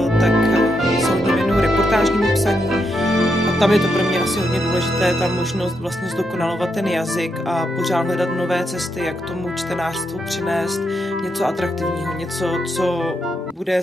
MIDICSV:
0, 0, Header, 1, 12, 480
1, 0, Start_track
1, 0, Key_signature, 0, "minor"
1, 0, Tempo, 475436
1, 90, Time_signature, 6, 3, 24, 8
1, 3930, Tempo, 488599
1, 7290, Tempo, 474308
1, 13556, End_track
2, 0, Start_track
2, 0, Title_t, "Violin section"
2, 0, Program_c, 0, 48
2, 570, Note_on_c, 0, 88, 81
2, 746, Note_off_c, 0, 88, 0
2, 1287, Note_on_c, 0, 88, 90
2, 1468, Note_off_c, 0, 88, 0
2, 2010, Note_on_c, 0, 88, 68
2, 2188, Note_off_c, 0, 88, 0
2, 2737, Note_on_c, 0, 88, 76
2, 2910, Note_off_c, 0, 88, 0
2, 2967, Note_on_c, 0, 86, 58
2, 3646, Note_off_c, 0, 86, 0
2, 3696, Note_on_c, 0, 86, 59
2, 4401, Note_off_c, 0, 86, 0
2, 4418, Note_on_c, 0, 88, 50
2, 5674, Note_off_c, 0, 88, 0
2, 13556, End_track
3, 0, Start_track
3, 0, Title_t, "Flute section"
3, 0, Program_c, 1, 73
3, 333, Note_on_c, 1, 84, 66
3, 394, Note_off_c, 1, 84, 0
3, 572, Note_on_c, 1, 84, 67
3, 633, Note_off_c, 1, 84, 0
3, 1051, Note_on_c, 1, 84, 65
3, 1112, Note_off_c, 1, 84, 0
3, 1292, Note_on_c, 1, 84, 65
3, 1353, Note_off_c, 1, 84, 0
3, 1785, Note_on_c, 1, 83, 65
3, 1846, Note_off_c, 1, 83, 0
3, 2022, Note_on_c, 1, 83, 64
3, 2083, Note_off_c, 1, 83, 0
3, 2493, Note_on_c, 1, 83, 65
3, 2553, Note_off_c, 1, 83, 0
3, 2726, Note_on_c, 1, 83, 62
3, 2786, Note_off_c, 1, 83, 0
3, 3217, Note_on_c, 1, 86, 54
3, 3277, Note_off_c, 1, 86, 0
3, 3450, Note_on_c, 1, 86, 55
3, 3511, Note_off_c, 1, 86, 0
3, 3949, Note_on_c, 1, 86, 47
3, 4008, Note_off_c, 1, 86, 0
3, 4191, Note_on_c, 1, 86, 47
3, 4250, Note_off_c, 1, 86, 0
3, 4672, Note_on_c, 1, 83, 41
3, 4731, Note_off_c, 1, 83, 0
3, 4924, Note_on_c, 1, 83, 41
3, 4983, Note_off_c, 1, 83, 0
3, 5408, Note_on_c, 1, 83, 37
3, 5467, Note_off_c, 1, 83, 0
3, 5658, Note_on_c, 1, 83, 39
3, 5717, Note_off_c, 1, 83, 0
3, 6137, Note_on_c, 1, 84, 42
3, 6196, Note_off_c, 1, 84, 0
3, 6369, Note_on_c, 1, 84, 39
3, 6428, Note_off_c, 1, 84, 0
3, 6843, Note_on_c, 1, 84, 45
3, 6902, Note_off_c, 1, 84, 0
3, 7078, Note_on_c, 1, 84, 42
3, 7137, Note_off_c, 1, 84, 0
3, 7545, Note_on_c, 1, 84, 40
3, 7606, Note_off_c, 1, 84, 0
3, 7788, Note_on_c, 1, 84, 45
3, 7849, Note_off_c, 1, 84, 0
3, 8262, Note_on_c, 1, 84, 47
3, 8323, Note_off_c, 1, 84, 0
3, 8511, Note_on_c, 1, 84, 46
3, 8572, Note_off_c, 1, 84, 0
3, 8991, Note_on_c, 1, 83, 48
3, 9052, Note_off_c, 1, 83, 0
3, 9219, Note_on_c, 1, 83, 46
3, 9280, Note_off_c, 1, 83, 0
3, 9710, Note_on_c, 1, 83, 51
3, 9770, Note_off_c, 1, 83, 0
3, 9951, Note_on_c, 1, 83, 45
3, 10012, Note_off_c, 1, 83, 0
3, 10432, Note_on_c, 1, 83, 47
3, 10493, Note_off_c, 1, 83, 0
3, 10673, Note_on_c, 1, 83, 48
3, 10734, Note_off_c, 1, 83, 0
3, 11140, Note_on_c, 1, 83, 48
3, 11201, Note_off_c, 1, 83, 0
3, 11389, Note_on_c, 1, 83, 49
3, 11450, Note_off_c, 1, 83, 0
3, 11862, Note_on_c, 1, 84, 44
3, 11923, Note_off_c, 1, 84, 0
3, 12096, Note_on_c, 1, 84, 47
3, 12157, Note_off_c, 1, 84, 0
3, 12563, Note_on_c, 1, 84, 50
3, 12624, Note_off_c, 1, 84, 0
3, 12816, Note_on_c, 1, 84, 51
3, 12876, Note_off_c, 1, 84, 0
3, 13283, Note_on_c, 1, 82, 46
3, 13343, Note_off_c, 1, 82, 0
3, 13523, Note_on_c, 1, 82, 49
3, 13556, Note_off_c, 1, 82, 0
3, 13556, End_track
4, 0, Start_track
4, 0, Title_t, "Oboe"
4, 0, Program_c, 2, 68
4, 83, Note_on_c, 2, 69, 105
4, 762, Note_off_c, 2, 69, 0
4, 793, Note_on_c, 2, 77, 112
4, 904, Note_off_c, 2, 77, 0
4, 1034, Note_on_c, 2, 76, 92
4, 1146, Note_off_c, 2, 76, 0
4, 1294, Note_on_c, 2, 74, 106
4, 1347, Note_off_c, 2, 74, 0
4, 1413, Note_on_c, 2, 72, 89
4, 1467, Note_off_c, 2, 72, 0
4, 1522, Note_on_c, 2, 76, 120
4, 2230, Note_off_c, 2, 76, 0
4, 2239, Note_on_c, 2, 81, 106
4, 2348, Note_off_c, 2, 81, 0
4, 2485, Note_on_c, 2, 79, 81
4, 2593, Note_off_c, 2, 79, 0
4, 2727, Note_on_c, 2, 67, 89
4, 2834, Note_off_c, 2, 67, 0
4, 2961, Note_on_c, 2, 69, 98
4, 3669, Note_off_c, 2, 69, 0
4, 3699, Note_on_c, 2, 74, 82
4, 4165, Note_off_c, 2, 74, 0
4, 4176, Note_on_c, 2, 67, 66
4, 4283, Note_off_c, 2, 67, 0
4, 4425, Note_on_c, 2, 68, 61
4, 5612, Note_off_c, 2, 68, 0
4, 5880, Note_on_c, 2, 69, 62
4, 6115, Note_on_c, 2, 72, 69
4, 6130, Note_off_c, 2, 69, 0
4, 6359, Note_on_c, 2, 71, 60
4, 6373, Note_off_c, 2, 72, 0
4, 6581, Note_off_c, 2, 71, 0
4, 6587, Note_on_c, 2, 69, 65
4, 6692, Note_off_c, 2, 69, 0
4, 6819, Note_on_c, 2, 72, 64
4, 6925, Note_off_c, 2, 72, 0
4, 7057, Note_on_c, 2, 74, 69
4, 7162, Note_off_c, 2, 74, 0
4, 7304, Note_on_c, 2, 72, 54
4, 7408, Note_off_c, 2, 72, 0
4, 7531, Note_on_c, 2, 71, 64
4, 8004, Note_off_c, 2, 71, 0
4, 8034, Note_on_c, 2, 69, 72
4, 8498, Note_off_c, 2, 69, 0
4, 8519, Note_on_c, 2, 65, 62
4, 8622, Note_off_c, 2, 65, 0
4, 8752, Note_on_c, 2, 64, 61
4, 8856, Note_off_c, 2, 64, 0
4, 8997, Note_on_c, 2, 67, 61
4, 9101, Note_off_c, 2, 67, 0
4, 9227, Note_on_c, 2, 65, 57
4, 9334, Note_off_c, 2, 65, 0
4, 9464, Note_on_c, 2, 64, 72
4, 9932, Note_off_c, 2, 64, 0
4, 9938, Note_on_c, 2, 69, 65
4, 10046, Note_off_c, 2, 69, 0
4, 10192, Note_on_c, 2, 67, 62
4, 10413, Note_off_c, 2, 67, 0
4, 10419, Note_on_c, 2, 65, 62
4, 10892, Note_on_c, 2, 64, 71
4, 10907, Note_off_c, 2, 65, 0
4, 11602, Note_off_c, 2, 64, 0
4, 11608, Note_on_c, 2, 69, 78
4, 11717, Note_off_c, 2, 69, 0
4, 11842, Note_on_c, 2, 72, 71
4, 12076, Note_off_c, 2, 72, 0
4, 12082, Note_on_c, 2, 71, 67
4, 12191, Note_off_c, 2, 71, 0
4, 12312, Note_on_c, 2, 69, 68
4, 12554, Note_off_c, 2, 69, 0
4, 12568, Note_on_c, 2, 71, 75
4, 12676, Note_off_c, 2, 71, 0
4, 12801, Note_on_c, 2, 72, 72
4, 12911, Note_off_c, 2, 72, 0
4, 13041, Note_on_c, 2, 74, 71
4, 13151, Note_off_c, 2, 74, 0
4, 13269, Note_on_c, 2, 77, 72
4, 13381, Note_off_c, 2, 77, 0
4, 13523, Note_on_c, 2, 76, 70
4, 13556, Note_off_c, 2, 76, 0
4, 13556, End_track
5, 0, Start_track
5, 0, Title_t, "Viola section"
5, 0, Program_c, 3, 48
5, 565, Note_on_c, 3, 60, 82
5, 565, Note_on_c, 3, 69, 79
5, 743, Note_off_c, 3, 69, 0
5, 744, Note_off_c, 3, 60, 0
5, 1285, Note_on_c, 3, 69, 69
5, 1289, Note_on_c, 3, 60, 79
5, 1467, Note_off_c, 3, 69, 0
5, 1469, Note_off_c, 3, 60, 0
5, 2010, Note_on_c, 3, 59, 70
5, 2010, Note_on_c, 3, 71, 75
5, 2188, Note_off_c, 3, 59, 0
5, 2188, Note_off_c, 3, 71, 0
5, 2731, Note_on_c, 3, 71, 70
5, 2734, Note_on_c, 3, 59, 68
5, 2906, Note_off_c, 3, 71, 0
5, 2908, Note_off_c, 3, 59, 0
5, 2973, Note_on_c, 3, 62, 62
5, 2974, Note_on_c, 3, 69, 63
5, 3649, Note_off_c, 3, 62, 0
5, 3650, Note_off_c, 3, 69, 0
5, 3688, Note_on_c, 3, 69, 60
5, 3691, Note_on_c, 3, 62, 55
5, 4397, Note_off_c, 3, 69, 0
5, 4399, Note_off_c, 3, 62, 0
5, 4422, Note_on_c, 3, 71, 55
5, 4425, Note_on_c, 3, 59, 51
5, 5676, Note_off_c, 3, 71, 0
5, 5677, Note_off_c, 3, 59, 0
5, 13556, End_track
6, 0, Start_track
6, 0, Title_t, "Violin section"
6, 0, Program_c, 4, 48
6, 89, Note_on_c, 4, 60, 94
6, 765, Note_off_c, 4, 60, 0
6, 813, Note_on_c, 4, 69, 109
6, 1045, Note_off_c, 4, 69, 0
6, 1046, Note_on_c, 4, 67, 78
6, 1126, Note_off_c, 4, 67, 0
6, 1276, Note_on_c, 4, 65, 81
6, 1327, Note_off_c, 4, 65, 0
6, 1409, Note_on_c, 4, 64, 75
6, 1457, Note_off_c, 4, 64, 0
6, 1520, Note_on_c, 4, 67, 91
6, 2229, Note_off_c, 4, 67, 0
6, 2250, Note_on_c, 4, 72, 100
6, 2331, Note_off_c, 4, 72, 0
6, 2498, Note_on_c, 4, 71, 73
6, 2727, Note_off_c, 4, 71, 0
6, 2736, Note_on_c, 4, 59, 71
6, 2816, Note_off_c, 4, 59, 0
6, 2974, Note_on_c, 4, 62, 82
6, 3676, Note_off_c, 4, 62, 0
6, 3707, Note_on_c, 4, 65, 78
6, 4169, Note_off_c, 4, 65, 0
6, 4185, Note_on_c, 4, 59, 60
6, 4413, Note_off_c, 4, 59, 0
6, 4425, Note_on_c, 4, 59, 43
6, 5612, Note_off_c, 4, 59, 0
6, 13556, End_track
7, 0, Start_track
7, 0, Title_t, "Clarinet"
7, 0, Program_c, 5, 71
7, 327, Note_on_c, 5, 64, 60
7, 413, Note_off_c, 5, 64, 0
7, 568, Note_on_c, 5, 64, 71
7, 654, Note_off_c, 5, 64, 0
7, 1047, Note_on_c, 5, 64, 65
7, 1134, Note_off_c, 5, 64, 0
7, 1303, Note_on_c, 5, 64, 69
7, 1387, Note_off_c, 5, 64, 0
7, 1775, Note_on_c, 5, 64, 59
7, 1860, Note_off_c, 5, 64, 0
7, 2020, Note_on_c, 5, 64, 61
7, 2104, Note_off_c, 5, 64, 0
7, 2498, Note_on_c, 5, 64, 63
7, 2582, Note_off_c, 5, 64, 0
7, 2723, Note_on_c, 5, 64, 60
7, 2810, Note_off_c, 5, 64, 0
7, 3213, Note_on_c, 5, 65, 50
7, 3297, Note_off_c, 5, 65, 0
7, 3463, Note_on_c, 5, 65, 54
7, 3546, Note_off_c, 5, 65, 0
7, 3948, Note_on_c, 5, 65, 43
7, 4030, Note_off_c, 5, 65, 0
7, 4190, Note_on_c, 5, 65, 45
7, 4272, Note_off_c, 5, 65, 0
7, 4674, Note_on_c, 5, 64, 37
7, 4757, Note_off_c, 5, 64, 0
7, 4912, Note_on_c, 5, 64, 38
7, 4997, Note_off_c, 5, 64, 0
7, 5388, Note_on_c, 5, 64, 35
7, 5475, Note_off_c, 5, 64, 0
7, 5631, Note_on_c, 5, 64, 42
7, 5718, Note_off_c, 5, 64, 0
7, 6118, Note_on_c, 5, 64, 42
7, 6201, Note_off_c, 5, 64, 0
7, 6358, Note_on_c, 5, 64, 44
7, 6441, Note_off_c, 5, 64, 0
7, 6835, Note_on_c, 5, 64, 41
7, 6916, Note_off_c, 5, 64, 0
7, 7062, Note_on_c, 5, 64, 45
7, 7144, Note_off_c, 5, 64, 0
7, 7539, Note_on_c, 5, 64, 37
7, 7624, Note_off_c, 5, 64, 0
7, 7784, Note_on_c, 5, 64, 43
7, 7868, Note_off_c, 5, 64, 0
7, 8261, Note_on_c, 5, 64, 41
7, 8347, Note_off_c, 5, 64, 0
7, 8508, Note_on_c, 5, 64, 43
7, 8592, Note_off_c, 5, 64, 0
7, 8990, Note_on_c, 5, 67, 41
7, 9073, Note_off_c, 5, 67, 0
7, 9220, Note_on_c, 5, 67, 47
7, 9306, Note_off_c, 5, 67, 0
7, 9711, Note_on_c, 5, 67, 46
7, 9794, Note_off_c, 5, 67, 0
7, 9952, Note_on_c, 5, 67, 47
7, 10035, Note_off_c, 5, 67, 0
7, 10425, Note_on_c, 5, 67, 41
7, 10510, Note_off_c, 5, 67, 0
7, 10661, Note_on_c, 5, 67, 51
7, 10747, Note_off_c, 5, 67, 0
7, 11128, Note_on_c, 5, 67, 48
7, 11217, Note_off_c, 5, 67, 0
7, 11374, Note_on_c, 5, 67, 46
7, 11461, Note_off_c, 5, 67, 0
7, 11857, Note_on_c, 5, 65, 46
7, 11942, Note_off_c, 5, 65, 0
7, 12088, Note_on_c, 5, 65, 49
7, 12174, Note_off_c, 5, 65, 0
7, 12569, Note_on_c, 5, 65, 49
7, 12655, Note_off_c, 5, 65, 0
7, 12809, Note_on_c, 5, 65, 48
7, 12895, Note_off_c, 5, 65, 0
7, 13288, Note_on_c, 5, 65, 48
7, 13375, Note_off_c, 5, 65, 0
7, 13556, End_track
8, 0, Start_track
8, 0, Title_t, "Cello section"
8, 0, Program_c, 6, 48
8, 87, Note_on_c, 6, 57, 82
8, 764, Note_off_c, 6, 57, 0
8, 801, Note_on_c, 6, 65, 88
8, 1044, Note_off_c, 6, 65, 0
8, 1044, Note_on_c, 6, 64, 83
8, 1280, Note_on_c, 6, 62, 75
8, 1288, Note_off_c, 6, 64, 0
8, 1399, Note_on_c, 6, 60, 77
8, 1403, Note_off_c, 6, 62, 0
8, 1524, Note_on_c, 6, 64, 85
8, 1525, Note_off_c, 6, 60, 0
8, 2240, Note_on_c, 6, 69, 86
8, 2245, Note_off_c, 6, 64, 0
8, 2321, Note_off_c, 6, 69, 0
8, 2486, Note_on_c, 6, 67, 78
8, 2567, Note_off_c, 6, 67, 0
8, 2724, Note_on_c, 6, 55, 68
8, 2805, Note_off_c, 6, 55, 0
8, 2964, Note_on_c, 6, 57, 77
8, 3671, Note_off_c, 6, 57, 0
8, 3692, Note_on_c, 6, 62, 60
8, 4162, Note_off_c, 6, 62, 0
8, 4173, Note_on_c, 6, 55, 50
8, 4251, Note_off_c, 6, 55, 0
8, 4413, Note_on_c, 6, 56, 42
8, 5606, Note_off_c, 6, 56, 0
8, 13556, End_track
9, 0, Start_track
9, 0, Title_t, "French horn section"
9, 0, Program_c, 7, 60
9, 91, Note_on_c, 7, 64, 87
9, 806, Note_off_c, 7, 64, 0
9, 811, Note_on_c, 7, 60, 78
9, 1533, Note_off_c, 7, 60, 0
9, 1546, Note_on_c, 7, 59, 70
9, 1650, Note_off_c, 7, 59, 0
9, 1783, Note_on_c, 7, 64, 72
9, 2012, Note_off_c, 7, 64, 0
9, 2015, Note_on_c, 7, 62, 66
9, 2121, Note_off_c, 7, 62, 0
9, 2245, Note_on_c, 7, 64, 76
9, 2949, Note_off_c, 7, 64, 0
9, 2978, Note_on_c, 7, 65, 62
9, 3082, Note_off_c, 7, 65, 0
9, 3223, Note_on_c, 7, 60, 59
9, 3327, Note_off_c, 7, 60, 0
9, 3451, Note_on_c, 7, 62, 56
9, 4395, Note_off_c, 7, 62, 0
9, 4429, Note_on_c, 7, 64, 55
9, 5494, Note_off_c, 7, 64, 0
9, 5887, Note_on_c, 7, 57, 50
9, 7257, Note_off_c, 7, 57, 0
9, 7297, Note_on_c, 7, 60, 56
9, 8712, Note_off_c, 7, 60, 0
9, 8747, Note_on_c, 7, 52, 58
9, 10183, Note_off_c, 7, 52, 0
9, 10187, Note_on_c, 7, 55, 60
9, 11617, Note_on_c, 7, 53, 64
9, 11621, Note_off_c, 7, 55, 0
9, 12210, Note_off_c, 7, 53, 0
9, 12319, Note_on_c, 7, 48, 56
9, 12922, Note_off_c, 7, 48, 0
9, 13055, Note_on_c, 7, 50, 58
9, 13556, Note_off_c, 7, 50, 0
9, 13556, End_track
10, 0, Start_track
10, 0, Title_t, "Harp"
10, 0, Program_c, 8, 46
10, 0, Note_on_c, 8, 45, 75
10, 0, Note_on_c, 8, 60, 59
10, 0, Note_on_c, 8, 64, 57
10, 33, Note_on_c, 8, 69, 62
10, 1342, Note_on_c, 8, 43, 68
10, 1388, Note_on_c, 8, 59, 64
10, 1418, Note_off_c, 8, 64, 0
10, 1430, Note_on_c, 8, 64, 59
10, 1455, Note_off_c, 8, 45, 0
10, 1477, Note_on_c, 8, 71, 57
10, 1478, Note_off_c, 8, 60, 0
10, 1522, Note_off_c, 8, 69, 0
10, 2783, Note_on_c, 8, 41, 62
10, 2829, Note_on_c, 8, 57, 51
10, 2873, Note_on_c, 8, 62, 47
10, 2890, Note_off_c, 8, 43, 0
10, 2912, Note_off_c, 8, 59, 0
10, 2918, Note_on_c, 8, 74, 52
10, 2933, Note_off_c, 8, 64, 0
10, 2957, Note_off_c, 8, 71, 0
10, 4238, Note_on_c, 8, 40, 45
10, 4284, Note_on_c, 8, 59, 36
10, 4325, Note_on_c, 8, 64, 37
10, 4341, Note_off_c, 8, 41, 0
10, 4364, Note_off_c, 8, 57, 0
10, 4369, Note_on_c, 8, 71, 37
10, 4385, Note_off_c, 8, 62, 0
10, 4407, Note_off_c, 8, 74, 0
10, 5804, Note_off_c, 8, 40, 0
10, 5827, Note_off_c, 8, 59, 0
10, 5869, Note_off_c, 8, 71, 0
10, 5873, Note_on_c, 8, 45, 50
10, 6106, Note_on_c, 8, 60, 39
10, 6346, Note_on_c, 8, 52, 41
10, 6568, Note_off_c, 8, 64, 0
10, 6580, Note_on_c, 8, 64, 39
10, 6804, Note_off_c, 8, 60, 0
10, 6816, Note_on_c, 8, 60, 39
10, 7042, Note_off_c, 8, 64, 0
10, 7053, Note_on_c, 8, 64, 43
10, 7290, Note_on_c, 8, 48, 53
10, 7307, Note_off_c, 8, 52, 0
10, 7308, Note_off_c, 8, 45, 0
10, 7534, Note_on_c, 8, 57, 40
10, 7764, Note_off_c, 8, 60, 0
10, 7776, Note_on_c, 8, 60, 35
10, 8002, Note_off_c, 8, 64, 0
10, 8014, Note_on_c, 8, 64, 42
10, 8245, Note_off_c, 8, 57, 0
10, 8257, Note_on_c, 8, 57, 41
10, 8491, Note_off_c, 8, 64, 0
10, 8503, Note_on_c, 8, 64, 43
10, 8746, Note_on_c, 8, 40, 56
10, 8756, Note_off_c, 8, 48, 0
10, 8756, Note_off_c, 8, 57, 0
10, 8758, Note_off_c, 8, 60, 0
10, 8983, Note_on_c, 8, 59, 44
10, 9222, Note_on_c, 8, 47, 41
10, 9447, Note_off_c, 8, 64, 0
10, 9460, Note_on_c, 8, 64, 42
10, 9690, Note_off_c, 8, 59, 0
10, 9702, Note_on_c, 8, 59, 43
10, 9935, Note_off_c, 8, 64, 0
10, 9947, Note_on_c, 8, 64, 45
10, 10181, Note_on_c, 8, 43, 51
10, 10199, Note_off_c, 8, 47, 0
10, 10202, Note_off_c, 8, 40, 0
10, 10410, Note_off_c, 8, 59, 0
10, 10422, Note_on_c, 8, 59, 41
10, 10666, Note_on_c, 8, 55, 42
10, 10892, Note_off_c, 8, 64, 0
10, 10904, Note_on_c, 8, 64, 48
10, 11127, Note_off_c, 8, 59, 0
10, 11139, Note_on_c, 8, 59, 43
10, 11371, Note_off_c, 8, 64, 0
10, 11384, Note_on_c, 8, 64, 41
10, 11617, Note_on_c, 8, 41, 56
10, 11636, Note_off_c, 8, 59, 0
10, 11637, Note_off_c, 8, 43, 0
10, 11638, Note_off_c, 8, 64, 0
10, 11639, Note_off_c, 8, 55, 0
10, 11858, Note_on_c, 8, 60, 44
10, 12093, Note_on_c, 8, 48, 46
10, 12327, Note_on_c, 8, 65, 43
10, 12556, Note_off_c, 8, 60, 0
10, 12568, Note_on_c, 8, 60, 43
10, 12790, Note_off_c, 8, 65, 0
10, 12802, Note_on_c, 8, 65, 44
10, 13043, Note_on_c, 8, 50, 54
10, 13067, Note_off_c, 8, 41, 0
10, 13067, Note_off_c, 8, 48, 0
10, 13067, Note_off_c, 8, 60, 0
10, 13282, Note_on_c, 8, 58, 38
10, 13556, Note_off_c, 8, 50, 0
10, 13556, Note_off_c, 8, 58, 0
10, 13556, Note_off_c, 8, 65, 0
10, 13556, End_track
11, 0, Start_track
11, 0, Title_t, "Double bass section"
11, 0, Program_c, 10, 48
11, 97, Note_on_c, 10, 33, 94
11, 661, Note_off_c, 10, 33, 0
11, 811, Note_on_c, 10, 28, 84
11, 1384, Note_off_c, 10, 28, 0
11, 1538, Note_on_c, 10, 31, 94
11, 2105, Note_off_c, 10, 31, 0
11, 2253, Note_on_c, 10, 31, 71
11, 2819, Note_off_c, 10, 31, 0
11, 2966, Note_on_c, 10, 29, 73
11, 4372, Note_off_c, 10, 29, 0
11, 4416, Note_on_c, 10, 28, 49
11, 5648, Note_off_c, 10, 28, 0
11, 13556, End_track
12, 0, Start_track
12, 0, Title_t, "Tuba"
12, 0, Program_c, 11, 58
12, 89, Note_on_c, 11, 33, 92
12, 657, Note_off_c, 11, 33, 0
12, 809, Note_on_c, 11, 28, 100
12, 1384, Note_off_c, 11, 28, 0
12, 1526, Note_on_c, 11, 31, 87
12, 2099, Note_off_c, 11, 31, 0
12, 2246, Note_on_c, 11, 31, 79
12, 2816, Note_off_c, 11, 31, 0
12, 2974, Note_on_c, 11, 29, 68
12, 4375, Note_off_c, 11, 29, 0
12, 4419, Note_on_c, 11, 28, 47
12, 5649, Note_off_c, 11, 28, 0
12, 13556, End_track
0, 0, End_of_file